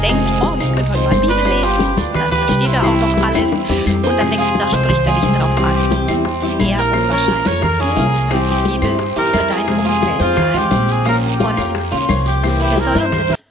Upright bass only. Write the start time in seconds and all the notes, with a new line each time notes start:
Already playing: F1
0.61 C2
1.11 G1
1.97 D2
2.49 C2
3.34 E2
3.69 E2
3.86 F2
4.71 C2
5.23 C2
6.08 E2
6.59 A#1
7.45 F2
7.97 C2
8.82 G2
9.16 G2
9.33 F2
10.20 F2
10.71 A#1
11.58 F2
11.92 C#2
12.09 C2
12.95 G2